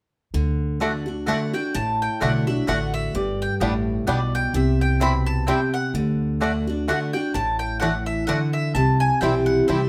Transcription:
0.34 D2 D3
0.80 D3 A3 D4 F#4 D5 F#5
1.06 D4 F#4
1.26 D3 A3 D4 F#4 D5 F#5
1.53 D4 F#4 G5
1.74 A1 A2 A5
2.02 G5
2.20 B1 D3 A3 D4 F#4 D5 F#5
2.47 D4 F#4 E5
2.67 A1 D3 A3 D4 F#4 D5 F#5
2.94 E5
3.14 G1 G2 D5
3.42 G5
3.60 A1 A2 G3 B3 D4 G4 D5 G5
4.07 B1 B2 G3 B3 D4 G4 D5 G5
4.35 G5
4.54 C2 C3 E5
4.81 G5
5.00 B2 G3 C4 E4 C5 G5 B5
5.26 A5
5.47 C3 G3 C4 E4 C5 G5
5.74 F#5
5.94 D2 D3
6.41 D3 A3 D4 F#4 D5 F#5
6.67 D4 F#4
6.88 D3 A3 D4 F#4 D5 F#5
7.13 D4 F#4 G5
7.34 A1 A2 A5
7.59 G5
7.80 E3 A3 D4 F#4 D5 F#5
8.06 E5
8.27 D3 A3 D4 F#4 D5 F#5
8.53 E5
8.75 C2 C3 A5
9.00 G#5
9.21 B1 E3 G3 C4 E4 C5 G5
9.46 F#5
9.68 C2 E3 G3 C4 E4 C5 E5 G5

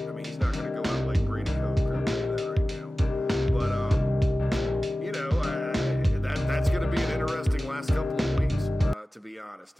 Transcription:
Already playing: C2 D#3 G3 A#3 D4
0.24 closed hi-hat
0.41 kick, snare
0.52 C2 D#3 G3 A#3 D4, closed hi-hat
0.84 C2, snare, closed hi-hat
1.15 G1, kick, closed hi-hat
1.45 C2 D#3 G3 A#3 D4, closed hi-hat
1.77 kick, closed hi-hat
1.93 C2 D#3 G3 A#3 D4
2.07 A#1, snare, closed hi-hat
2.38 closed hi-hat
2.57 kick
2.69 closed hi-hat
2.98 C2 D#3 G3 A#3 D4, kick, closed hi-hat
3.29 C2, snare, closed hi-hat
3.48 kick
3.60 G1 C2 D#3 G3 A#3 D4, open hi-hat
3.88 C2 D#3 G3 A#3 D4, kick, closed hi-hat
4.22 kick, closed hi-hat
4.39 C2 D#3 G3 A#3 D4
4.52 A#1, snare, closed hi-hat
4.83 closed hi-hat
5.14 closed hi-hat
5.31 kick, snare
5.42 C2 D#3 G3 A#3 D4, closed hi-hat
5.74 C2, snare, closed hi-hat
6.04 G1, kick, closed hi-hat
6.35 C2 D#3 G3 A#3 D4, closed hi-hat
6.67 kick, closed hi-hat
6.82 C2 D#3 G3 A#3 D4
6.97 A#1, snare, closed hi-hat
7.28 closed hi-hat
7.46 kick
7.59 closed hi-hat
7.88 C2 D#3 G3 A#3 D4, kick, closed hi-hat
8.19 C2, snare, closed hi-hat
8.38 kick
8.50 G1 C2 D#3 G3 A#3 D4, closed hi-hat
8.79 C2 D#3 G3 A#3 D4, kick, closed hi-hat

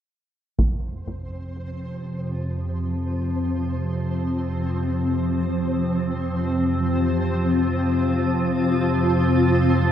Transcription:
0.57 F2 C3 F3 C4 C5, taiko
2.28 C4
5.80 F4

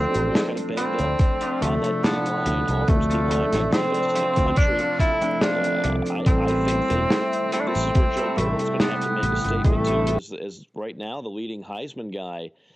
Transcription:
Already playing: F3 A3 C4 D4 F4 A4 C5 D5 A5
0.14 A1, closed hi-hat, cabasa
0.35 snare, closed hi-hat, cabasa
0.57 closed hi-hat, cabasa
0.77 C4 D4 F4 B4, closed hi-hat
0.99 D2, closed hi-hat, cabasa
1.19 kick, closed hi-hat, cabasa
1.41 C4 D4 F4 G4, closed hi-hat, cabasa
1.60 D2 C3 F3 A3 D4 A4, closed hi-hat
1.84 closed hi-hat, cabasa
2.03 B3 C4 D4 F4 A4, snare, closed hi-hat, cabasa
2.26 closed hi-hat, cabasa
2.46 D2, closed hi-hat
2.68 C2, muted clean electric guitar stroke, closed hi-hat, cabasa
2.87 D2 F3 A3 C4 D4 A4, muted clean electric guitar stroke, kick, closed hi-hat, cabasa
3.10 C4 D4 F4 A4, closed hi-hat, cabasa
3.31 closed hi-hat
3.53 A1, snare, closed hi-hat, cabasa
3.72 C4, snare, closed hi-hat, cabasa
3.94 closed hi-hat, cabasa
4.15 C4 D4 F4 C5, closed hi-hat
4.36 D2, kick, closed hi-hat, cabasa
4.56 D4, kick, closed hi-hat, cabasa
4.79 C4 D4 F4 A4, closed hi-hat, cabasa
4.99 E4 A5, kick, closed hi-hat
5.21 F3 A3 C4 D4 A4 G5, closed hi-hat, cabasa
5.41 F3 A3 C4 D4 F4 A4 C5 F5, snare, closed hi-hat, cabasa
5.64 closed hi-hat, cabasa
5.84 C2 D5, muted clean electric guitar stroke, closed hi-hat
6.05 muted clean electric guitar stroke, closed hi-hat, cabasa
6.25 A1 G3 A3 C4 E4 A4 E5 G5, muted clean electric guitar stroke, kick, closed hi-hat, cabasa
6.48 C4 E4 G4 B4, closed hi-hat, cabasa
6.68 closed hi-hat
6.90 E1, closed hi-hat, cabasa
7.10 snare, closed hi-hat, cabasa
7.32 closed hi-hat, cabasa
7.52 C4 E4 G4 A4, closed hi-hat
7.60 D4
7.68 C4
7.75 A1, closed hi-hat, cabasa
7.95 kick, closed hi-hat, cabasa
8.16 C4 E4 G4 A4, closed hi-hat, cabasa
8.36 A1 C3 G3 A3 E4 A4, closed hi-hat
8.59 closed hi-hat, cabasa
8.80 B3 C4 E4 G4 A4, snare, closed hi-hat, cabasa
9.02 closed hi-hat, cabasa
9.22 A1, muted clean electric guitar stroke, closed hi-hat
9.44 G1, muted clean electric guitar stroke, closed hi-hat, cabasa
9.63 A1 G3 A3 C4 E4 A4, muted clean electric guitar stroke, kick, closed hi-hat, cabasa
9.87 C4 E4 G4 A4, closed hi-hat, cabasa
10.07 closed hi-hat

